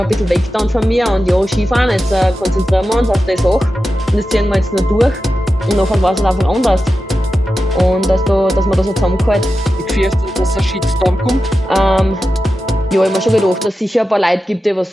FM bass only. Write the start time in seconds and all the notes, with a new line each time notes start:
0.03 A2
0.13 A1
0.59 A1
1.06 A1
1.52 A1
1.89 A2
1.99 A1
2.45 A1
2.92 A1
3.38 A1
3.75 A2
3.85 A1
4.31 A1
4.78 A1
5.24 A1
5.61 A2
5.71 A1
6.17 A1
6.64 A1
7.10 A1
7.47 A2
7.57 A1
8.03 A1
8.50 A1
8.96 A1
9.33 A2
9.43 A1
9.90 A1
10.36 A1
10.82 A1
11.19 A2
11.29 A1
11.75 A1
12.22 A1
12.68 A1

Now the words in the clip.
ein bisschen weg dann von mir und ja, Skifahren, jetzt äh, konzentrieren wir uns auf das auch und das ziehen wir jetzt nur durch und nachher war es halt einfach anders. Und dass, da, dass man da so zusammengehalten. Hast du gefürchtet, dass ein Shitstorm kommt? Ähm, ja, ich habe mir schon gedacht, dass es sicher ein paar Leute gibt, die was